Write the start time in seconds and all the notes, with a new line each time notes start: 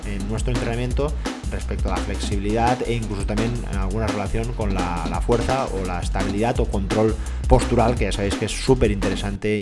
0.02 F#1, closed hi-hat, open hi-hat
0.20 F#1, snare, closed hi-hat
0.29 closed hi-hat
0.38 F#1, kick, closed hi-hat
0.55 snare, closed hi-hat
0.64 F#1, snare
0.73 closed hi-hat, open hi-hat
0.91 B1, kick, closed hi-hat
1.00 closed hi-hat
1.08 closed hi-hat
1.17 F#1
1.26 snare, closed hi-hat
1.35 snare
1.44 B1, kick, open hi-hat
1.61 B1, closed hi-hat
1.79 B1, kick, closed hi-hat
1.88 snare
1.96 snare, closed hi-hat
2.05 B1
2.14 snare, closed hi-hat, open hi-hat
2.23 snare
2.32 E1, kick, closed hi-hat
2.49 snare, closed hi-hat
2.58 E2, snare
2.67 snare, closed hi-hat
2.85 E1, closed hi-hat, open hi-hat
3.02 E1, snare, closed hi-hat
3.11 closed hi-hat
3.20 E1, kick, closed hi-hat
3.38 snare, closed hi-hat
3.47 F#1, snare
3.55 closed hi-hat, open hi-hat
3.73 F#1, kick, closed hi-hat
3.82 closed hi-hat
3.91 closed hi-hat
3.99 F#2
4.08 snare, closed hi-hat
4.17 snare
4.26 F#1, kick, open hi-hat
4.44 F#1, closed hi-hat
4.61 F#1, kick, closed hi-hat
4.70 snare
4.79 snare, closed hi-hat
4.88 F#1
4.97 snare, closed hi-hat, open hi-hat
5.06 snare
5.14 F#1, kick, closed hi-hat
5.32 snare, closed hi-hat
5.41 F#2, snare, closed hi-hat
5.50 snare, closed hi-hat
5.59 snare, closed hi-hat
5.67 F#1, closed hi-hat, open hi-hat
5.76 snare
5.85 F#1, snare, closed hi-hat
5.94 closed hi-hat
6.02 F#1, kick, closed hi-hat
6.12 closed hi-hat
6.20 snare, closed hi-hat
6.29 F#1, kick, snare, closed hi-hat
6.38 closed hi-hat, open hi-hat
6.47 closed hi-hat
6.56 B1, kick, closed hi-hat
6.65 closed hi-hat
6.73 closed hi-hat
6.82 F#1
6.91 snare, closed hi-hat
7.00 snare
7.08 B1, kick, open hi-hat
7.26 B1, closed hi-hat
7.44 B1, kick, closed hi-hat
7.53 snare
7.61 snare, closed hi-hat
7.70 B1
7.79 snare, closed hi-hat, open hi-hat
7.88 snare
7.97 E1, kick, closed hi-hat
8.14 snare, closed hi-hat
8.23 E2, snare
8.32 snare, closed hi-hat
8.49 E1, closed hi-hat, open hi-hat
8.67 E1, snare, closed hi-hat
8.76 closed hi-hat
8.85 E1, kick, closed hi-hat
9.03 snare, closed hi-hat
9.11 F#1, snare
9.20 closed hi-hat, open hi-hat